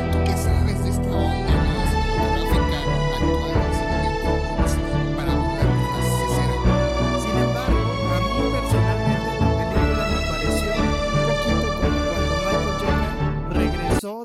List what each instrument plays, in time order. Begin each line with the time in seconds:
Already playing: double bass section E1, detuned saw bass E1, cello section E2, synth drone G3 B3 B4 E5, viola section B3 G4, cello E4, violin section G4 E5
0.10 analog synth bass E2, trombone section B2 G3, french horn section B3 E4
0.45 analog synth bass E2, taiko
0.80 analog synth bass E2
1.13 analog synth bass E2, trombone section B2 G3, french horn section B3 E4, violin section G4 G5
1.48 detuned saw bass D1, double bass section D2, analog synth bass D2, cello section D3, synth drone E3 E4 A4 E5, viola section E3 D4, violin section A4 A5, taiko, impact
1.82 double bass section D2, analog synth bass D2, cello section D3, viola section D3 C#4
2.16 double bass section D2, analog synth bass D2, trombone section A2 E3, cello section D3, viola section E3 D4, french horn section D4 E4
2.51 analog synth bass D2, double bass section D2, cello section D3, viola section E3 D4, violin section B4 B5, taiko
2.86 double bass section D2, viola section D3 C#4, analog synth bass D3, cello section D3
3.20 analog synth bass D2, double bass section D2, trombone section A2 E3, cello section D3, viola section E3 D4, french horn section D4 E4
3.54 analog synth bass D2, double bass section D2, cello section D3, viola section E3 D4, violin section A4 A5, taiko
3.89 analog synth bass D2, double bass section D2, cello section D3, viola section D3 C#4
4.22 analog synth bass D2, double bass section D2, cello section D3, viola section E3 D4, trombone section E3, french horn section D4 E4
4.26 trombone section A2
4.58 double bass section D2, analog synth bass D2, cello section D3, viola section E3 D4, violin section D4 D5, taiko
4.92 double bass section D2, viola section D3 D4, cello section D3, analog synth bass D3
5.27 double bass section D2, analog synth bass D2, trombone section A2 E3, cello section D3, viola section E3 D4, french horn section D4 E4, violin section A4 A5
5.60 double bass section B1, detuned saw bass B1, cello section B2, analog synth bass B2, synth drone F#3 F#4, viola section F#3 D4, violin section B4 B5, taiko
5.96 double bass section B1, cello section B2, analog synth bass B2, viola section E3 C#4
6.30 double bass section B1, trombone section F#2 F#3, cello section B2, analog synth bass B2, viola section F#3 D4, french horn section B3 D4
6.64 double bass section B1, cello section B2, analog synth bass B2, viola section F#3 D4, violin section D5 D6, taiko
6.99 double bass section B1, cello section B2, viola section C#3 E3, analog synth bass B3
7.33 double bass section B1, trombone section F#2 F#3, analog synth bass B2, cello section B2, viola section F#3 D4, french horn section B3 D4
7.68 double bass section A1, detuned saw bass A1, cello section A2, analog synth bass A2, synth drone E3 A4 C#5 E5, viola section A3 E4, violin section C#5 C#6, taiko
8.02 double bass section A1, analog synth bass A2, cello section A2, viola section G3 D4
8.37 double bass section A1, cello section A2, trombone section A2 E3, analog synth bass A2, viola section A3 E4, french horn section A3 C#4
8.71 double bass section A1, analog synth bass A2, cello section A2, viola section A3 E4, violin section A4 A5, taiko low-mid
9.05 double bass section A1, cello section A2, viola section G3 D4, analog synth bass A3, taiko mid
9.40 double bass section A1, trombone section A2 E3, cello section A2, analog synth bass A2, viola section A3 E4, french horn section A3 C#4, taiko low
9.74 detuned saw bass D1, double bass section D2, analog synth bass D2, cello section D3, synth drone D3 E5, viola section A3 D4, violin section E5 E6, taiko
10.09 double bass section D2, analog synth bass D2, cello section D3, viola section G3 C#4
10.43 analog synth bass D2, double bass section D2, trombone section A2 E3, cello section D3, french horn section A3 D4, viola section A3 D4
10.78 double bass section D2, analog synth bass D2, cello section D3, viola section A3 D4, violin section D5 D6, taiko
11.13 double bass section D2, cello section D3, analog synth bass D3, viola section G3 D4
11.47 analog synth bass D2, double bass section D2, trombone section A2 E3, cello section D3, french horn section A3 D4, viola section A3 D4
11.81 double bass section D2, analog synth bass D2, cello section D3, viola section A3 D4, violin section D5 D6, taiko
12.16 analog synth bass D2, double bass section D2, cello section D3, viola section G3 D4
12.51 analog synth bass D2, double bass section D2, trombone section A2 E3, cello section D3, viola section A3 D4, french horn section A3 D4
12.85 analog synth bass D2, double bass section D2, cello section D3, viola section A3 D4, violin section A4 A5, taiko
13.19 double bass section D2, analog synth bass D3, cello section D3, viola section G3 C#4
13.55 analog synth bass D2, double bass section D2, trombone section A2 E3, cello section D3, french horn section A3 D4, viola section A3 D4, violin section G4 G5
13.89 double bass section B1, detuned saw bass B1, cello section B2, analog synth bass B2, synth drone F#3 B4, viola section B3 D4, violin section A4 A5, taiko